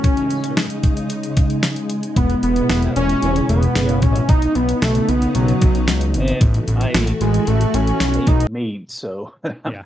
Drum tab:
HH |xxxxxxxxxxxxxxxx|xxxxxxxxxxxxxxxx|xxxxxxxxxxxxxxxx|xxxxxxxxxxxxxxxx|
SD |----o-------o---|----o-------o---|----o-------o---|----o-------o---|
BD |o-----o---o-----|o-------------o-|o---------o-----|o-------------o-|